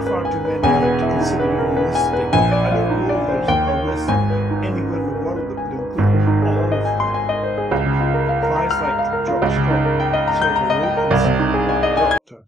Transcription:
Already playing: G#1 G#2 C#4 D#4 A#4 B4 G#5
0.07 B4
0.25 G#5
0.45 B4
0.63 E1 E2 G#5
0.83 B4
1.02 E4
1.20 D#4
1.40 B4
1.59 A#4
1.77 B4
1.95 G#5
2.13 B4
2.33 A#1 G#5
2.52 D5
2.71 F4
2.90 D#4
3.09 D5
3.28 C5
3.48 D#2 G5
3.67 C#5
3.87 D#4
4.07 G#1 G#2 G#5
4.30 B4
4.51 D#4
4.72 C#4
4.93 B4
5.15 A#4
5.36 B4
5.57 G#5
5.79 B4
5.98 G#1 G#2
6.13 D#3
6.27 D#4
6.42 G#4
6.56 C5
6.72 D#5
6.85 G#5
7.00 C6
7.14 G#5
7.29 D#5
7.43 C5
7.58 G#4
7.71 C#2
7.86 C#3
8.00 F4
8.14 A#4
8.29 F5
8.43 A#4
8.56 A#5
8.71 F6
8.85 A#5
8.99 F5
9.13 A#4
9.28 F4
9.42 C#2
9.56 C#3
9.71 D#4
9.85 A#4
10.00 G5
10.13 D#5
10.28 A#5
10.42 G6
10.56 A#5
10.70 D#5
10.83 G5
10.97 A#4
11.11 C2
11.24 C3
11.39 D#4
11.54 G#4
11.69 G#5
11.83 D#5
11.97 G#5
12.11 G#6

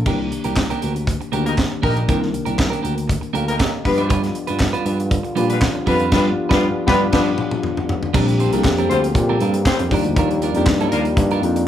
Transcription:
0.05 C2 D#3 A#3 D4 G4 A#4, kick, crash
0.20 muted clean electric guitar stroke
0.32 muted clean electric guitar stroke, closed hi-hat
0.44 C2 A#3 D4 G4 A#4, closed hi-hat
0.56 muted clean electric guitar stroke, kick, snare, clap
0.70 A#3 D4 G4 A#4, closed hi-hat
0.82 D2 A#3 D4 G4 A#4, closed hi-hat
0.95 muted clean electric guitar stroke, closed hi-hat
1.07 muted clean electric guitar stroke, kick, closed hi-hat
1.21 muted clean electric guitar stroke, closed hi-hat
1.32 D2 D#3 A#3 D4 G4 A#4, closed hi-hat
1.46 G3 A#3 D#4 A#4, muted clean electric guitar stroke, closed hi-hat
1.58 muted clean electric guitar stroke, kick, snare, clap
1.70 muted clean electric guitar stroke
1.82 A#1 G3 A#3 D4 D#4 G4 A#4, kick, open hi-hat
1.96 A#3 D4 G4 A#4, closed hi-hat
2.08 C2 D#3 A#3 D4 G4 A#4, kick, closed hi-hat
2.22 muted clean electric guitar stroke, snare
2.34 muted clean electric guitar stroke, closed hi-hat
2.45 C2 A#3 D4 G4 A#4, closed hi-hat
2.58 muted clean electric guitar stroke, kick, snare, clap
2.70 A#3 D4 G4 A#4, closed hi-hat
2.82 D2 A#3 D4 G4 A#4, closed hi-hat
2.96 muted clean electric guitar stroke, closed hi-hat
3.08 muted clean electric guitar stroke, kick, closed hi-hat
3.21 muted clean electric guitar stroke, closed hi-hat
3.33 D2 A#3 D4 G4 A4 A#4 F5, closed hi-hat
3.47 G3 A#3 D#4 A#4, muted clean electric guitar stroke, closed hi-hat
3.58 A#3 D4 G4 A#4, kick, snare, clap
3.62 G4 D#5
3.72 muted clean electric guitar stroke
3.84 G2 F3 G3 A#3 B3 D4 F4 G4 B4, muted clean electric guitar stroke, kick, open hi-hat
3.93 B3
3.98 G3 D4 F4 D5, closed hi-hat
4.09 D3 G3 B3 D4 F4 B4, kick, closed hi-hat
4.23 muted clean electric guitar stroke, snare, closed hi-hat
4.35 muted clean electric guitar stroke, closed hi-hat
4.47 G2 G3 D4 F4 B4, closed hi-hat
4.59 muted clean electric guitar stroke, kick, snare, clap
4.73 G3 D4 F4 B4, closed hi-hat
4.85 G2 G3 D4 F4 B4, closed hi-hat
4.99 muted clean electric guitar stroke, closed hi-hat
5.11 muted clean electric guitar stroke, kick, closed hi-hat
5.23 muted clean electric guitar stroke, closed hi-hat
5.36 A#2 F3 G3 B3 D4 F4 G4 B4, closed hi-hat
5.50 G3 B3 F4 B4, muted clean electric guitar stroke, closed hi-hat
5.62 muted clean electric guitar stroke, kick, snare, clap
5.75 muted clean electric guitar stroke
5.86 F2 G3 B3 D4 F4 B4, kick, open hi-hat
5.99 G3 D4 F4 B4, closed hi-hat
6.12 G2 F3 G3 B3 D4 F4 G4 B4, kick, snare, crash
6.49 G2 F3 G3 B3 D4 F4 G4 B4, kick, snare
6.86 G2 F3 G3 B3 D4 F4 G4 B4, kick, snare
7.12 G2 F3 G3 B3 D4 F4 G4 B4, kick, snare, crash
7.38 mid tom
7.51 mid tom
7.63 floor tom
7.77 floor tom
7.89 floor tom
8.03 floor tom
8.14 A#1 D3 F3 G3 A#3 C4 D4 G4 A#4, kick, crash
8.27 muted clean electric guitar stroke, closed hi-hat
8.39 G3 C4 D4 C5, closed hi-hat
8.52 C2 F3 G3 A#3 C4 D4 G#4 A#4, closed hi-hat
8.60 A4
8.64 F2, muted clean electric guitar stroke, kick, snare, clap
8.78 G3 C4 D4 A#4, closed hi-hat
8.90 D2 G3 C4 D4 F4 C5, closed hi-hat
9.03 muted clean electric guitar stroke, closed hi-hat
9.15 A#2 A#4 G5, muted clean electric guitar stroke, kick, closed hi-hat
9.29 G3 C4 D4 A#4
9.40 G2 G3 C4 D4 A4 A#4 F5, closed hi-hat
9.54 muted clean electric guitar stroke, closed hi-hat
9.65 G3 C4 F4 C5, kick, snare, clap
9.79 F2, muted clean electric guitar stroke, closed hi-hat
9.91 D#2 D#3 F3 G3 A#3 D4 D#4 F4 G4 A#4 D5, kick, open hi-hat
10.04 D2, muted clean electric guitar stroke, closed hi-hat
10.16 D#2 G3 D4 F4 A#4, kick, closed hi-hat
10.31 muted clean electric guitar stroke, closed hi-hat
10.42 G3 D4 F4 A#4, closed hi-hat
10.54 F2 F3 G3 A#3 D4 D#4 F4 G4 A#4, closed hi-hat
10.66 G2, muted clean electric guitar stroke, kick, snare, clap
10.80 G3 D4 F4 A#4, closed hi-hat
10.92 D#2 G3 A#3 D4 F4 A#4, closed hi-hat
11.05 muted clean electric guitar stroke, closed hi-hat
11.17 G2, muted clean electric guitar stroke, kick, closed hi-hat
11.31 G3 D4 F4 A#4, closed hi-hat
11.42 F2 F3 A#3 D4 D#4 F4, muted clean electric guitar stroke, closed hi-hat
11.56 muted clean electric guitar stroke, closed hi-hat

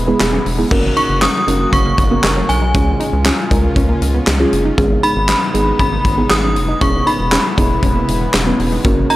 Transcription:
Already playing: E1 C#3 E3 G#3 B3 E4 B5
0.07 G#3 B3 E4 G#4
0.20 E1, snare, clap, closed hi-hat
0.33 C#4
0.46 E1, open hi-hat
0.58 G#3 B3 D#4 E4 G#4
0.71 F#1 C#3 F#3 G#3 A#3 C#4 F#4 A#4, kick, crash
0.97 D#4 C#6, closed hi-hat
1.09 F#1
1.22 C#4 D#6, snare, clap, closed hi-hat
1.47 F#1 A#3 C#4 D#4 F#4 A#4, closed hi-hat
1.73 F#1 C#4 C#6, kick, closed hi-hat
1.86 A#3
1.98 F#1, kick, closed hi-hat
2.11 A#3 B3 C#4 F#4 A#4
2.24 F#1, snare, clap, closed hi-hat
2.36 C#4
2.49 B1 G#5, closed hi-hat
2.62 D#4
2.74 C#2 G#3 C#4 F4 G#4, kick, closed hi-hat
3.00 D#4, closed hi-hat
3.13 C#2
3.25 C#4, snare, clap, closed hi-hat
3.51 C#2 G#3 C#4 D#4 F4 A#4, kick, closed hi-hat
3.76 C#2 C#4, kick, closed hi-hat
3.89 A#3
4.02 C#2, closed hi-hat
4.14 B3
4.27 C#2, snare, clap, closed hi-hat
4.40 G#3 C#4 F4 G#4
4.53 F#1, closed hi-hat
4.65 D#4
4.78 G#1 G#3 B3 C#4 D#4 G#4, kick, closed hi-hat
5.03 D#4 B5, closed hi-hat
5.16 G#1
5.29 C#4, snare, clap, closed hi-hat
5.54 G#1 G#3 B3 D#4 G#4, closed hi-hat
5.79 G#1 C#4 B5, kick, closed hi-hat
5.92 A#3
6.05 G#1, kick, closed hi-hat
6.18 G#3 B3 D#4 G#4
6.30 G#1 D#6, snare, clap, closed hi-hat
6.43 C#4
6.56 F1, closed hi-hat
6.69 D#4
6.81 E1 C#3 E3 G#3 B3 C#4 E4 G#4 C#6, kick, closed hi-hat
7.07 D#4 B5, closed hi-hat
7.19 E1
7.32 C#4, snare, clap, closed hi-hat
7.57 E1 G#3 B3 D#4 E4 G#4, kick, closed hi-hat
7.83 E1 C#4, kick, closed hi-hat
7.96 A#3
8.08 E1, closed hi-hat
8.21 B3
8.34 E1, snare, clap, closed hi-hat
8.47 G#3 B3 C#4 E4 B4
8.59 E1, open hi-hat
8.72 D#4
8.85 F#1 F#3 A#3 C#4 F#4 A#4, kick, closed hi-hat
9.10 D#4 A#5, closed hi-hat

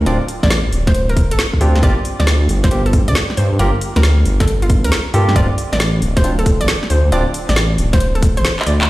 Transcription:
0.06 D1 C4 D4 F4 D5, closed hi-hat
0.28 open hi-hat
0.43 A1 D5, kick, snare, closed hi-hat
0.50 snare, closed hi-hat
0.72 D1, open hi-hat
0.87 C5, kick, snare, closed hi-hat
0.95 closed hi-hat
1.09 A#4, closed hi-hat
1.17 kick, open hi-hat
1.31 A1 A4, closed hi-hat
1.39 snare, closed hi-hat
1.53 kick
1.61 D2 C4 D4 F4 G4, open hi-hat
1.76 D2, snare
1.83 G1 A#3 F4 G4 D5, kick, closed hi-hat
2.05 open hi-hat
2.20 D2 D5, snare, closed hi-hat
2.27 snare, closed hi-hat
2.49 G1, open hi-hat
2.64 C5, kick, snare, closed hi-hat
2.71 A#3 F4 G4, closed hi-hat
2.86 A4, closed hi-hat
2.93 kick, open hi-hat
3.08 D2 D5, closed hi-hat
3.15 snare, closed hi-hat
3.30 snare
3.37 G2 C5, open hi-hat
3.52 G2
3.59 G1 A#3 F4 G4 A#4, closed hi-hat
3.81 open hi-hat
3.96 D2 A#4, snare, closed hi-hat
4.03 snare, closed hi-hat
4.25 G1, open hi-hat
4.40 A4, kick, snare, closed hi-hat
4.48 closed hi-hat
4.62 F4, closed hi-hat
4.70 kick, open hi-hat
4.84 D2 A#4, closed hi-hat
4.92 snare, closed hi-hat
5.14 G2 A#3 F4 G4 A4, open hi-hat
5.28 G2, snare
5.36 D1 C4 D4 F4 D5, kick, closed hi-hat
5.58 open hi-hat
5.73 A1 D5, snare, closed hi-hat
5.80 snare, closed hi-hat
6.02 D1, open hi-hat
6.17 C5, kick, snare, closed hi-hat
6.24 C4 D4 F4, closed hi-hat
6.39 A4, closed hi-hat
6.46 kick, open hi-hat
6.61 A1 D5, closed hi-hat
6.68 snare, closed hi-hat
6.83 snare
6.90 D2 C5, open hi-hat
7.05 D2
7.12 D1 C4 D4 F4 D5, closed hi-hat
7.34 open hi-hat
7.49 A1 D5, snare, open hi-hat
7.56 snare, closed hi-hat
7.78 D1, open hi-hat
7.93 C5, kick, snare, closed hi-hat
8.00 closed hi-hat
8.15 A4, closed hi-hat
8.22 kick, open hi-hat
8.37 A1 C5, closed hi-hat
8.45 snare, closed hi-hat
8.59 clap
8.66 D2 D5, open hi-hat
8.81 D2, clap

